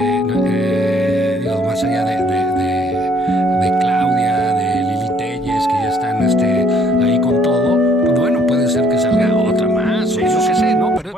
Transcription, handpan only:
0.00 0.32 E3 medium
0.00 0.35 G#4 medium
0.35 3.23 F#3 medium
0.35 0.71 C#4 medium
0.71 1.08 A4 medium
1.08 1.45 C#4 medium
1.46 1.82 A4 medium
1.82 2.18 C#4 medium
2.19 2.55 F#4 medium
2.55 2.91 C#4 medium
2.92 3.28 A4 medium
3.27 6.15 F#3 medium
3.27 3.65 C#4 medium
3.65 4.01 A4 medium
4.01 4.37 C#4 medium
4.38 4.74 A4 medium
4.74 5.10 C#4 medium
5.10 5.46 A4 medium
5.47 5.83 C#4 medium
5.84 6.20 A4 medium
6.20 9.07 F#3 medium
6.20 6.56 B3 medium
6.57 6.93 G#4 medium
6.93 7.29 B3 medium
7.30 7.66 G#4 medium
7.66 8.02 B3 medium
8.03 8.39 E4 medium
8.39 8.75 B3 medium
8.75 9.11 G#4 medium
9.11 10.97 F#3 medium
9.11 9.47 A3 medium
9.48 9.84 F#4 medium
9.85 10.21 A3 medium
10.21 10.57 F#4 medium
10.58 10.93 A3 medium
10.94 10.97 F#4 medium

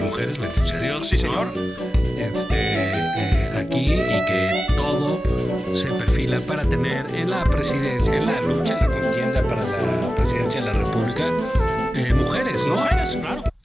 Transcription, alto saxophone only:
0.01 0.17 A4 medium
0.18 0.44 B4 medium
0.43 0.63 D5 medium
0.61 0.98 E5 medium
1.36 1.53 C#5 medium
1.56 1.80 D5 medium
1.79 2.37 B4 medium
2.35 2.52 D5 medium
2.51 2.77 F#5 loud
2.75 2.95 E5 loud
2.94 3.18 G5 loud
3.17 3.37 F#5 medium
3.35 3.55 E5 medium
3.88 4.50 E5 loud
4.49 4.68 F#5 loud
4.68 4.80 D5 loud
4.79 4.84 C#5 medium
4.79 5.06 D5 medium
5.04 5.46 C#5 loud
5.45 5.66 B4 medium
5.64 5.89 C#5 medium
5.87 6.10 D5 medium
6.08 6.46 B4 medium
6.66 6.91 B3 medium
6.89 7.00 A3 medium
7.00 7.08 A3 soft
7.06 7.30 G3 medium
7.28 7.46 C4 medium
7.47 7.69 D4 medium
7.68 7.86 C4 medium
7.84 8.01 B3 medium
8.05 8.28 A3 loud
8.27 8.48 B3 medium
8.47 8.60 D4 medium
8.59 8.69 F#4 medium
8.67 8.87 E4 medium
8.86 9.39 C4 medium
9.42 9.65 A3 medium
9.64 9.84 G3 medium
9.83 10.08 E3 medium
10.07 10.25 A3 medium
10.23 10.46 B3 medium
10.44 10.59 A3 medium
10.62 10.81 G3 medium
10.79 11.05 F#3 medium
11.03 11.22 G3 medium
11.21 11.40 B3 medium
11.44 11.62 C4 medium
11.60 11.89 A3 medium
12.12 12.37 D4 loud
12.35 12.55 C4 medium
12.53 12.79 B3 loud
12.78 12.94 E4 medium
12.93 13.12 F#4 medium
13.47 13.50 E4 medium

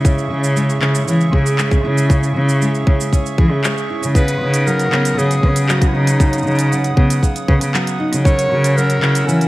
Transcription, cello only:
0.00 0.24 C#3 medium
0.30 0.75 C#3 medium
0.82 0.99 C#3 medium
1.07 1.24 E3 medium
1.33 1.77 C#3 medium
1.84 2.28 C#3 medium
2.35 2.80 C#3 medium
2.87 3.04 C#3 medium
3.38 3.52 E3 medium
3.51 3.60 C#3 medium
4.02 4.34 C#3 medium
4.40 4.85 C#3 medium
4.92 5.09 C#3 medium
5.17 5.34 C#3 medium
5.43 5.88 C#3 medium
5.94 6.39 C#3 medium
6.46 6.90 C#3 medium
6.97 7.14 C#3 medium
7.48 7.57 C#3 loud
7.61 7.70 C#3 medium
8.12 8.44 C#3 medium
8.51 8.95 C#3 medium
9.02 9.19 C#3 medium
9.27 9.45 E3 medium

